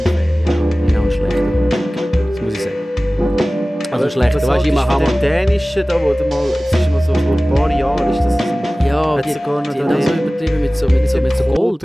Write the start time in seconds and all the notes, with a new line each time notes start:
Already playing: C5
0.05 D#2, snare, ride
0.45 F3 G#3 B3 D4, snare, ride
0.71 ride
0.88 G1, kick, ride
0.93 B4
1.27 F3 G#3, ride
1.31 B3 D4 B4
1.54 B1
1.71 snare, ride
1.96 snare
2.13 G4, kick, ride
2.37 ride
2.55 ride
2.59 B4
2.97 G1, ride
3.18 F3 G#3
3.23 B3 D4
3.38 D5, snare, ride
3.81 ride
4.22 C2 D#5, kick, ride
4.64 ride
4.89 snare
5.05 snare, ride
5.09 D5
5.47 kick, ride
5.89 C5, ride
6.31 open hi-hat
6.55 ride
6.72 D#2 D#5, snare, ride
7.12 F3 G#3 B3, ride
7.16 D3, snare
7.38 ride
7.55 G1 F5, kick, ride
7.94 F3 G#3, ride
7.99 B3 D4
8.20 B1
8.39 snare, ride
8.63 snare
8.80 kick, ride
9.03 ride
9.23 ride
9.65 ride
9.86 F3 G#3 B3 D4
10.06 B4, snare, ride
10.46 G#1, ride
10.88 C2 C5, kick, ride
11.30 ride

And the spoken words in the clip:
ein Fan. Ich habe auch, ich habe auch einen schlechten Hotdog gern. Das muss ich sagen. Also einen schlechten, Was weißt du, haltest ich mache von dem. Dänischen da, wo du mal, es ist immer so vor ein paar Jahren, ist das ein... Ja, die, sogar noch die da haben auch die- so übertrieben mit so, mit mit so, mit so Gold